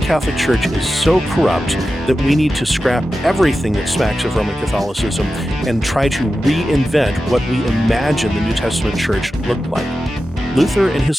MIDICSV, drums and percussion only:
0, 0, Header, 1, 2, 480
1, 0, Start_track
1, 0, Key_signature, 1, "minor"
1, 0, Tempo, 414079
1, 255, Time_signature, 4, 2, 24, 8
1, 12849, End_track
2, 0, Start_track
2, 0, Title_t, "Drums"
2, 22, Note_on_c, 9, 51, 72
2, 23, Note_on_c, 9, 36, 102
2, 138, Note_off_c, 9, 51, 0
2, 139, Note_off_c, 9, 36, 0
2, 261, Note_on_c, 9, 51, 92
2, 265, Note_on_c, 9, 36, 101
2, 377, Note_off_c, 9, 51, 0
2, 381, Note_off_c, 9, 36, 0
2, 510, Note_on_c, 9, 51, 67
2, 624, Note_on_c, 9, 36, 100
2, 626, Note_off_c, 9, 51, 0
2, 740, Note_off_c, 9, 36, 0
2, 742, Note_on_c, 9, 51, 94
2, 754, Note_on_c, 9, 38, 110
2, 858, Note_off_c, 9, 51, 0
2, 863, Note_on_c, 9, 36, 96
2, 870, Note_off_c, 9, 38, 0
2, 979, Note_off_c, 9, 36, 0
2, 981, Note_on_c, 9, 51, 68
2, 1097, Note_off_c, 9, 51, 0
2, 1221, Note_on_c, 9, 36, 107
2, 1222, Note_on_c, 9, 51, 87
2, 1337, Note_off_c, 9, 36, 0
2, 1338, Note_off_c, 9, 51, 0
2, 1465, Note_on_c, 9, 51, 69
2, 1581, Note_off_c, 9, 51, 0
2, 1699, Note_on_c, 9, 48, 61
2, 1815, Note_off_c, 9, 48, 0
2, 1815, Note_on_c, 9, 47, 58
2, 1931, Note_off_c, 9, 47, 0
2, 1942, Note_on_c, 9, 45, 85
2, 2057, Note_off_c, 9, 45, 0
2, 2070, Note_on_c, 9, 38, 89
2, 2177, Note_on_c, 9, 36, 91
2, 2178, Note_on_c, 9, 46, 44
2, 2186, Note_off_c, 9, 38, 0
2, 2293, Note_off_c, 9, 36, 0
2, 2293, Note_off_c, 9, 46, 0
2, 2537, Note_on_c, 9, 36, 84
2, 2653, Note_off_c, 9, 36, 0
2, 2654, Note_on_c, 9, 46, 45
2, 2665, Note_on_c, 9, 38, 90
2, 2770, Note_off_c, 9, 46, 0
2, 2781, Note_off_c, 9, 38, 0
2, 2896, Note_on_c, 9, 36, 88
2, 3012, Note_off_c, 9, 36, 0
2, 3136, Note_on_c, 9, 36, 76
2, 3138, Note_on_c, 9, 46, 44
2, 3252, Note_off_c, 9, 36, 0
2, 3254, Note_off_c, 9, 46, 0
2, 3611, Note_on_c, 9, 46, 45
2, 3623, Note_on_c, 9, 38, 94
2, 3727, Note_off_c, 9, 46, 0
2, 3739, Note_off_c, 9, 38, 0
2, 3976, Note_on_c, 9, 36, 92
2, 4092, Note_off_c, 9, 36, 0
2, 4095, Note_on_c, 9, 36, 83
2, 4101, Note_on_c, 9, 46, 48
2, 4211, Note_off_c, 9, 36, 0
2, 4217, Note_off_c, 9, 46, 0
2, 4336, Note_on_c, 9, 36, 84
2, 4452, Note_off_c, 9, 36, 0
2, 4580, Note_on_c, 9, 46, 47
2, 4591, Note_on_c, 9, 38, 96
2, 4696, Note_off_c, 9, 46, 0
2, 4696, Note_on_c, 9, 36, 80
2, 4707, Note_off_c, 9, 38, 0
2, 4812, Note_off_c, 9, 36, 0
2, 5055, Note_on_c, 9, 36, 97
2, 5057, Note_on_c, 9, 46, 41
2, 5171, Note_off_c, 9, 36, 0
2, 5173, Note_off_c, 9, 46, 0
2, 5420, Note_on_c, 9, 36, 91
2, 5536, Note_off_c, 9, 36, 0
2, 5540, Note_on_c, 9, 46, 41
2, 5552, Note_on_c, 9, 38, 92
2, 5656, Note_off_c, 9, 46, 0
2, 5668, Note_off_c, 9, 38, 0
2, 5782, Note_on_c, 9, 36, 89
2, 5898, Note_off_c, 9, 36, 0
2, 6025, Note_on_c, 9, 36, 84
2, 6031, Note_on_c, 9, 46, 42
2, 6141, Note_off_c, 9, 36, 0
2, 6147, Note_off_c, 9, 46, 0
2, 6387, Note_on_c, 9, 36, 84
2, 6503, Note_off_c, 9, 36, 0
2, 6510, Note_on_c, 9, 46, 47
2, 6522, Note_on_c, 9, 38, 95
2, 6626, Note_off_c, 9, 46, 0
2, 6638, Note_off_c, 9, 38, 0
2, 6747, Note_on_c, 9, 36, 96
2, 6863, Note_off_c, 9, 36, 0
2, 6985, Note_on_c, 9, 46, 48
2, 6986, Note_on_c, 9, 36, 77
2, 7101, Note_off_c, 9, 46, 0
2, 7102, Note_off_c, 9, 36, 0
2, 7468, Note_on_c, 9, 46, 48
2, 7480, Note_on_c, 9, 38, 94
2, 7584, Note_off_c, 9, 46, 0
2, 7595, Note_off_c, 9, 38, 0
2, 7827, Note_on_c, 9, 36, 100
2, 7943, Note_off_c, 9, 36, 0
2, 7947, Note_on_c, 9, 36, 83
2, 7949, Note_on_c, 9, 46, 47
2, 8063, Note_off_c, 9, 36, 0
2, 8065, Note_off_c, 9, 46, 0
2, 8186, Note_on_c, 9, 36, 88
2, 8301, Note_off_c, 9, 36, 0
2, 8415, Note_on_c, 9, 46, 48
2, 8426, Note_on_c, 9, 38, 91
2, 8531, Note_off_c, 9, 46, 0
2, 8542, Note_off_c, 9, 38, 0
2, 8544, Note_on_c, 9, 36, 92
2, 8660, Note_off_c, 9, 36, 0
2, 8896, Note_on_c, 9, 46, 47
2, 8901, Note_on_c, 9, 36, 88
2, 9012, Note_off_c, 9, 46, 0
2, 9017, Note_off_c, 9, 36, 0
2, 9141, Note_on_c, 9, 36, 94
2, 9257, Note_off_c, 9, 36, 0
2, 9385, Note_on_c, 9, 38, 50
2, 9496, Note_on_c, 9, 48, 47
2, 9501, Note_off_c, 9, 38, 0
2, 9612, Note_off_c, 9, 48, 0
2, 9625, Note_on_c, 9, 45, 74
2, 9741, Note_off_c, 9, 45, 0
2, 9746, Note_on_c, 9, 43, 72
2, 9862, Note_off_c, 9, 43, 0
2, 9862, Note_on_c, 9, 36, 89
2, 9868, Note_on_c, 9, 46, 42
2, 9868, Note_on_c, 9, 49, 68
2, 9978, Note_off_c, 9, 36, 0
2, 9984, Note_off_c, 9, 46, 0
2, 9984, Note_off_c, 9, 49, 0
2, 10224, Note_on_c, 9, 36, 88
2, 10340, Note_off_c, 9, 36, 0
2, 10346, Note_on_c, 9, 46, 42
2, 10357, Note_on_c, 9, 38, 99
2, 10462, Note_off_c, 9, 46, 0
2, 10473, Note_off_c, 9, 38, 0
2, 10584, Note_on_c, 9, 36, 87
2, 10700, Note_off_c, 9, 36, 0
2, 10824, Note_on_c, 9, 36, 84
2, 10832, Note_on_c, 9, 46, 45
2, 10940, Note_off_c, 9, 36, 0
2, 10948, Note_off_c, 9, 46, 0
2, 11310, Note_on_c, 9, 46, 45
2, 11322, Note_on_c, 9, 38, 99
2, 11426, Note_off_c, 9, 46, 0
2, 11437, Note_off_c, 9, 38, 0
2, 11664, Note_on_c, 9, 36, 93
2, 11780, Note_off_c, 9, 36, 0
2, 11784, Note_on_c, 9, 36, 82
2, 11790, Note_on_c, 9, 46, 47
2, 11900, Note_off_c, 9, 36, 0
2, 11906, Note_off_c, 9, 46, 0
2, 12023, Note_on_c, 9, 36, 88
2, 12139, Note_off_c, 9, 36, 0
2, 12265, Note_on_c, 9, 46, 45
2, 12276, Note_on_c, 9, 38, 101
2, 12381, Note_off_c, 9, 46, 0
2, 12382, Note_on_c, 9, 36, 85
2, 12392, Note_off_c, 9, 38, 0
2, 12497, Note_off_c, 9, 36, 0
2, 12741, Note_on_c, 9, 36, 93
2, 12744, Note_on_c, 9, 46, 46
2, 12849, Note_off_c, 9, 36, 0
2, 12849, Note_off_c, 9, 46, 0
2, 12849, End_track
0, 0, End_of_file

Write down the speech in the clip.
Catholic Church is so corrupt that we need to scrap everything that smacks of Roman Catholicism and try to reinvent what we imagine the New Testament church looked like. Luther and his